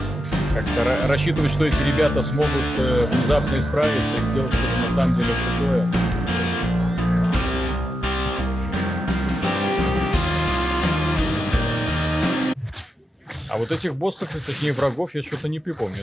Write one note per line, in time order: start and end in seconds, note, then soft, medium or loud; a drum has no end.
0.00 0.10 G1 medium
0.00 0.28 G2 medium
0.00 0.67 G2 medium
0.00 0.29 D3 medium
0.00 0.66 A#3 medium
0.00 1.01 D4 medium
0.00 0.32 F6 medium
0.31 0.56 G1 medium
0.31 0.64 G2 medium
0.31 0.64 D3 medium
0.31 1.72 F3 medium
0.31 0.67 G6 medium
0.31 snare loud
0.31 closed hi-hat loud
0.50 kick medium
0.66 0.91 D2 medium
0.66 1.00 G2 medium
0.66 1.00 D3 medium
0.66 1.00 G3 medium
0.66 1.36 A#3 medium
0.66 1.38 F6 medium
0.66 closed hi-hat medium
1.01 1.27 G1 medium
1.01 1.34 G2 medium
1.01 1.34 D3 medium
1.01 2.41 D4 medium
1.01 closed hi-hat loud
1.36 1.61 G1 medium
1.36 1.69 G2 medium
1.36 1.69 D3 medium
1.36 1.73 A#3 medium
1.36 1.73 D6 medium
1.36 closed hi-hat medium
1.71 2.21 D2 medium
1.71 2.05 D3 medium
1.71 3.11 D3 medium
1.71 2.05 A3 medium
1.71 2.06 D4 medium
1.71 2.08 F#6 medium
1.71 kick loud
2.07 2.39 D3 medium
2.07 2.39 A3 medium
2.07 2.42 D6 medium
2.41 2.67 D2 loud
2.41 2.75 D3 medium
2.41 2.76 A3 loud
2.41 3.81 D4 medium
2.41 2.76 D4 medium
2.41 3.12 F#6 medium
2.77 3.02 D2 medium
2.77 3.09 D3 medium
2.77 3.47 A3 medium
2.77 3.09 A3 medium
3.12 3.37 G2 medium
3.12 3.44 D3 medium
3.12 4.53 D3 medium
3.12 3.44 A3 medium
3.12 3.48 G6 medium
3.12 snare loud
3.31 kick medium
3.47 3.72 D2 medium
3.47 3.79 D3 medium
3.47 3.80 A3 medium
3.47 4.17 A3 medium
3.47 4.18 F#6 medium
3.82 4.08 A2 medium
3.82 4.16 D3 medium
3.82 4.16 A3 loud
3.82 4.53 D4 medium
3.82 4.16 D4 loud
4.17 4.42 A1 medium
4.17 4.49 D3 medium
4.17 4.50 A3 medium
4.17 4.53 A3 medium
4.17 4.53 D#6 medium
4.51 4.78 A#1 loud
4.51 4.85 A#2 medium
4.51 6.29 A#2 medium
4.51 4.85 F3 medium
4.51 4.86 A#3 medium
4.51 4.88 F6 medium
4.51 kick loud
4.86 5.13 A#1 medium
4.86 5.19 A#2 medium
4.86 5.19 F3 medium
4.86 5.23 D#6 medium
5.21 5.72 A#1 loud
5.21 5.56 A#2 loud
5.21 5.56 F3 loud
5.21 5.56 A#3 loud
5.21 6.62 D4 medium
5.21 5.93 F6 medium
5.57 5.90 A#2 medium
5.57 5.90 F3 medium
5.92 6.18 A#1 medium
5.92 6.25 A#2 medium
5.92 7.34 D3 medium
5.92 6.25 F3 medium
5.92 6.28 G6 medium
5.92 snare loud
6.12 kick medium
6.27 6.53 F2 medium
6.27 6.61 A#2 medium
6.27 6.61 F3 loud
6.27 6.61 A#3 medium
6.27 6.98 F6 medium
6.63 6.87 A#1 loud
6.63 6.95 A#2 medium
6.63 6.95 F3 medium
6.63 7.34 D4 medium
6.97 7.22 A#1 medium
6.97 7.30 A#2 medium
6.97 7.30 F3 medium
6.97 7.33 A3 medium
6.97 7.34 D#6 medium
7.32 7.83 C2 medium
7.32 7.66 C3 medium
7.32 9.09 C3 medium
7.32 7.66 G3 medium
7.32 7.67 C4 medium
7.32 7.69 F6 loud
7.32 kick loud
7.68 8.00 C3 medium
7.68 8.00 G3 medium
7.68 8.04 D#6 medium
8.03 8.27 C2 loud
8.03 8.36 C3 medium
8.03 8.37 G3 loud
8.03 8.37 C4 loud
8.03 9.41 C4 medium
8.03 8.74 F6 medium
8.38 8.63 C2 medium
8.38 8.70 C3 medium
8.38 8.70 G3 medium
8.38 9.07 A#3 medium
8.72 8.98 F2 medium
8.72 9.05 C3 medium
8.72 10.13 D#3 medium
8.72 9.05 G3 loud
8.72 9.08 G6 loud
8.72 snare medium
9.08 9.32 C2 medium
9.08 9.40 C3 medium
9.08 9.40 G3 medium
9.08 9.77 A#3 medium
9.08 9.78 F6 medium
9.08 snare medium
9.27 snare medium
9.42 9.67 G2 loud
9.42 9.76 C3 medium
9.42 9.76 G3 loud
9.42 10.13 C4 medium
9.42 9.77 C4 loud
9.42 10.14 G4 loud
9.42 snare medium
9.78 10.03 C2 loud
9.78 10.10 C3 medium
9.78 10.10 G3 medium
9.78 10.14 A#3 medium
9.78 10.14 D#6 medium
9.78 snare loud
9.96 snare medium
10.13 10.46 D#2 loud
10.13 10.45 D#3 medium
10.13 10.46 A#3 loud
10.13 10.47 D#4 loud
10.13 11.17 F4 loud
10.13 10.49 F6 loud
10.13 kick loud
10.13 crash loud
10.47 10.81 C2 medium
10.47 10.80 D#3 medium
10.47 10.81 A#3 medium
10.47 10.82 D#4 loud
10.47 10.83 D#6 medium
10.47 crash medium
10.81 11.16 D#2 loud
10.81 11.16 D#3 medium
10.81 11.17 A#3 loud
10.81 11.18 D#4 loud
10.81 11.53 F6 medium
10.81 snare loud
10.81 crash loud
11.16 11.51 G2 medium
11.16 11.50 D#3 loud
11.16 11.50 A#3 loud
11.16 11.52 D#4 loud
11.16 11.51 D#4 loud
11.16 kick medium
11.16 crash medium
11.51 11.86 A#2 loud
11.51 11.85 D#3 loud
11.51 11.86 A#3 loud
11.51 11.86 D#4 loud
11.51 12.54 D#4 loud
11.51 11.88 G6 loud
11.51 kick loud
11.51 crash loud
11.86 12.21 D#2 medium
11.86 12.20 D#3 medium
11.86 12.20 A#3 medium
11.86 12.21 D#4 medium
11.86 12.54 F6 medium
11.86 crash medium
12.21 12.54 C3 loud
12.21 12.54 D#3 medium
12.21 12.54 A#3 medium
12.21 12.54 D#4 loud
12.21 snare loud
12.21 crash loud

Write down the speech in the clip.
как-то рассчитывать, что эти ребята смогут э, внезапно исправиться и сделать что-то на самом деле крутое, ну, не приходится. А вот этих боссов, точнее врагов, я что-то не припомню.